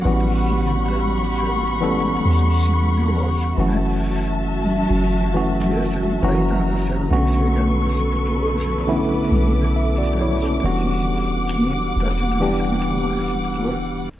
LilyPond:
<<
  \new Staff \with { instrumentName = "String section" } { \time 4/4 \key e \dorian \tempo 4 = 68 << { cis'''1 | a''2. ais''4 | cis'''2 d'''2~ | d'''1 | } \\ { <g fis'' b''>1 | <fis' e''>1 | <a' b'>1 | <g fis''>1 | } >> }
  \new Staff \with { instrumentName = "Tine electric piano" } { \time 4/4 \key e \dorian r1 | r1 | r2. e''16 <fis' d''>16 <e' cis''>16 <cis' a'>16~ | <cis' a'>16 r2. r8. | }
  \new Staff \with { instrumentName = "Tine electric piano" } { \time 4/4 \key e \dorian <e g b cis' fis'>4. r8 <e g b cis' a'>4. r8 | <e fis a cis' fis'>4. r8 <e fis a cis' fis'>4 <e fis ais cis' fis'>4 | <d a b cis' fis'>4. r8 <d a b cis' e'>4. r8 | <e g b d' fis'>4. r8 <e g b d' g'>4. r8 | }
  \new Staff \with { instrumentName = "808-style bass" } { \clef bass \time 4/4 \key e \dorian a,,2~ a,,8 e,4. | fis,,4. fis,,4. fis,,4 | b,,2~ b,,8 b,,4. | e,,4. e,,2~ e,,8 | }
>>